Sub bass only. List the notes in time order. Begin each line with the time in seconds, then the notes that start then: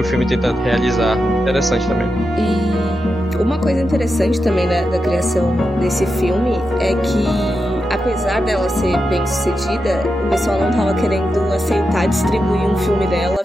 Already playing: C#2
0.45 B1
2.16 D#2
3.90 D#2
5.58 C#2
7.27 B1
8.93 C#2
10.59 D#2
12.24 C#2